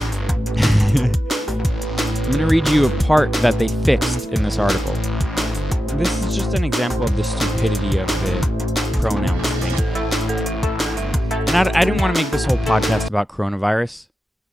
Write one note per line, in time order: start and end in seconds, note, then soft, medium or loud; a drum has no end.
0.00 0.11 A1 loud
0.00 13.08 A3 medium
0.00 13.08 E4 medium
0.00 4.34 B4 loud
0.12 0.28 G1 loud
0.12 open hi-hat medium
0.29 1.13 A1 medium
0.29 kick loud
0.29 closed hi-hat medium
0.46 closed hi-hat medium
0.63 snare loud
0.63 closed hi-hat medium
0.71 closed hi-hat soft
0.80 closed hi-hat medium
0.88 closed hi-hat soft
0.97 closed hi-hat loud
1.14 kick loud
1.14 closed hi-hat medium
1.31 snare loud
1.31 closed hi-hat medium
1.48 1.63 A1 medium
1.48 open hi-hat medium
1.65 1.97 A1 loud
1.65 kick loud
1.65 closed hi-hat loud
1.82 closed hi-hat medium
1.99 2.82 A1 loud
1.99 snare loud
1.99 closed hi-hat loud
2.07 closed hi-hat soft
2.16 closed hi-hat medium
2.24 closed hi-hat soft
2.33 closed hi-hat medium
2.49 kick loud
2.49 closed hi-hat medium
2.66 snare loud
2.66 closed hi-hat medium
2.83 2.99 G1 loud
2.83 open hi-hat medium
3.00 kick loud
3.00 closed hi-hat medium
3.17 4.01 A1 loud
3.17 closed hi-hat medium
3.34 snare loud
3.34 closed hi-hat medium
3.43 closed hi-hat soft
3.51 closed hi-hat medium
3.60 closed hi-hat soft
3.68 closed hi-hat medium
3.85 kick loud
3.85 closed hi-hat medium
4.02 4.18 B1 medium
4.02 snare loud
4.02 closed hi-hat medium
4.19 open hi-hat medium
4.36 4.68 A1 loud
4.36 9.76 C5 medium
4.36 kick loud
4.36 closed hi-hat medium
4.53 closed hi-hat medium
4.70 5.53 A1 medium
4.70 snare loud
4.70 closed hi-hat medium
4.78 closed hi-hat soft
4.87 closed hi-hat medium
4.95 closed hi-hat soft
5.04 closed hi-hat medium
5.21 kick loud
5.21 closed hi-hat medium
5.38 snare loud
5.38 closed hi-hat medium
5.55 5.70 G1 loud
5.55 open hi-hat medium
5.71 6.55 A1 loud
5.71 kick loud
5.71 closed hi-hat medium
5.88 closed hi-hat medium
6.05 snare loud
6.05 closed hi-hat medium
6.14 closed hi-hat soft
6.22 closed hi-hat medium
6.31 closed hi-hat soft
6.39 closed hi-hat medium
6.56 kick loud
6.56 closed hi-hat medium
6.73 snare loud
6.73 closed hi-hat medium
6.90 7.06 A1 medium
6.90 open hi-hat medium
7.07 7.40 A1 loud
7.07 kick loud
7.07 closed hi-hat medium
7.24 closed hi-hat medium
7.41 8.24 A1 loud
7.41 snare loud
7.41 closed hi-hat medium
7.49 closed hi-hat soft
7.58 closed hi-hat medium
7.66 closed hi-hat soft
7.75 closed hi-hat medium
7.92 kick loud
7.92 closed hi-hat medium
8.09 snare loud
8.09 closed hi-hat medium
8.26 8.41 G1 loud
8.26 open hi-hat medium
8.43 8.92 A1 loud
8.43 kick loud
8.43 closed hi-hat loud
8.60 closed hi-hat medium
8.68 closed hi-hat soft
8.77 snare loud
8.77 closed hi-hat medium
8.85 closed hi-hat soft
8.94 9.77 B1 loud
8.94 kick medium
8.94 closed hi-hat medium
9.02 closed hi-hat soft
9.10 closed hi-hat loud
9.10 reverse cymbal medium
9.27 kick loud
9.27 closed hi-hat medium
9.44 snare loud
9.44 closed hi-hat medium
9.61 open hi-hat medium
9.70 closed hi-hat soft
9.78 10.11 A1 loud
9.78 13.08 A4 loud
9.78 9.87 A4 loud
9.78 kick loud
9.78 closed hi-hat loud
9.95 10.02 A3 medium
9.95 10.02 E4 medium
9.95 10.02 A4 loud
9.95 10.04 E5 medium
9.95 closed hi-hat medium
10.12 10.96 A1 medium
10.12 snare loud
10.12 closed hi-hat loud
10.21 closed hi-hat soft
10.29 10.38 A4 loud
10.29 closed hi-hat medium
10.38 closed hi-hat soft
10.46 10.55 E5 medium
10.46 closed hi-hat loud
10.63 10.74 A3 loud
10.63 10.74 E4 medium
10.63 10.74 A4 loud
10.63 kick loud
10.63 closed hi-hat medium
10.80 10.89 A4 loud
10.80 snare loud
10.80 closed hi-hat loud
10.97 11.13 G1 loud
10.97 11.06 E5 medium
10.97 open hi-hat medium
11.14 11.97 A1 loud
11.14 kick loud
11.14 closed hi-hat loud
11.31 11.37 A3 loud
11.31 11.37 E4 medium
11.31 11.37 A4 loud
11.31 11.40 A4 loud
11.31 closed hi-hat medium
11.48 11.57 E5 medium
11.48 snare loud
11.48 closed hi-hat loud
11.56 closed hi-hat soft
11.65 closed hi-hat medium
11.73 closed hi-hat soft
11.82 11.91 A4 loud
11.82 closed hi-hat loud
11.99 12.09 A3 loud
11.99 12.09 E4 medium
11.99 12.09 A4 loud
11.99 12.08 E5 medium
11.99 kick loud
11.99 closed hi-hat medium
12.16 snare loud
12.16 closed hi-hat loud
12.33 12.48 A1 medium
12.33 12.42 A4 loud
12.33 open hi-hat medium
12.49 12.82 A1 loud
12.49 12.59 E5 medium
12.49 kick loud
12.49 closed hi-hat loud
12.66 12.73 A3 loud
12.66 12.73 E4 medium
12.66 12.73 A4 loud
12.66 closed hi-hat medium
12.83 13.08 A1 loud
12.83 12.93 A4 loud
12.83 snare loud
12.83 closed hi-hat loud
12.92 closed hi-hat soft
13.00 13.08 E5 medium
13.00 closed hi-hat medium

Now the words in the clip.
I'm going to read you a part that they fixed in this article. This is just an example of the stupidity of the pronouns thing. And I, I didn't want to make this whole podcast about coronavirus